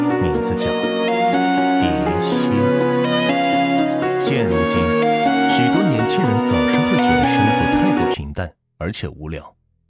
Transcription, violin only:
0.59 1.09 D#5 medium
1.08 1.35 F5 loud
1.34 1.82 F#5 medium
2.56 3.06 B4 medium
3.04 3.31 D#5 medium
3.29 3.79 F5 loud
4.53 5.04 C#5 medium
5.02 5.29 F5 loud
5.27 5.76 F#5 loud
6.50 7.00 D5 medium
6.99 7.25 F#5 loud
7.23 7.72 G#5 loud

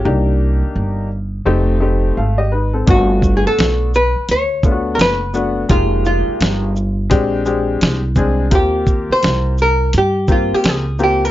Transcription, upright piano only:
0.05 1.06 A#3 medium
0.05 1.07 D4 medium
0.05 1.06 D#4 medium
0.05 1.07 G4 medium
1.45 1.76 A3 medium
1.45 1.76 C4 medium
1.45 1.76 D#4 medium
1.45 1.76 G4 medium
1.80 2.35 A3 medium
1.80 2.17 C4 medium
1.80 2.17 D#4 medium
1.80 2.17 G4 medium
2.17 2.38 A4 medium
2.17 2.38 F5 medium
2.38 2.51 G4 medium
2.38 2.51 D#5 medium
2.52 2.73 D#4 medium
2.52 2.73 B4 medium
2.73 3.08 C4 soft
2.73 3.07 A4 medium
2.86 3.88 A3 medium
2.86 3.89 B3 medium
2.86 3.89 D4 medium
2.86 3.89 F#4 medium
4.64 5.17 A3 medium
4.64 5.18 B3 medium
4.64 5.18 D4 medium
4.64 4.73 F4 medium
4.72 5.21 F#4 medium
5.34 5.62 A3 medium
5.34 5.62 B3 medium
5.34 5.62 D4 medium
5.34 5.62 F#4 medium
5.69 6.71 G#3 medium
5.69 6.71 A#3 medium
5.69 6.71 D#4 medium
5.69 6.71 G4 medium
7.10 7.40 G#3 loud
7.10 7.41 C4 medium
7.10 7.41 D4 medium
7.10 7.41 G4 loud
7.46 8.00 G#3 medium
7.46 8.00 C4 medium
7.46 8.00 D4 medium
7.46 8.00 G4 medium
8.16 8.44 G#3 medium
8.16 8.44 C4 medium
8.16 8.45 D4 medium
8.16 8.45 G#4 medium
8.51 9.53 A#3 medium
8.51 9.53 C4 medium
8.51 9.53 F4 medium
8.51 9.54 G4 medium
10.28 10.82 A#3 medium
10.28 10.82 C4 medium
10.28 10.82 F4 medium
10.28 10.83 G4 medium
10.99 11.27 A#3 medium
10.99 11.27 C4 medium
10.99 11.27 F4 medium
10.99 11.27 G4 medium

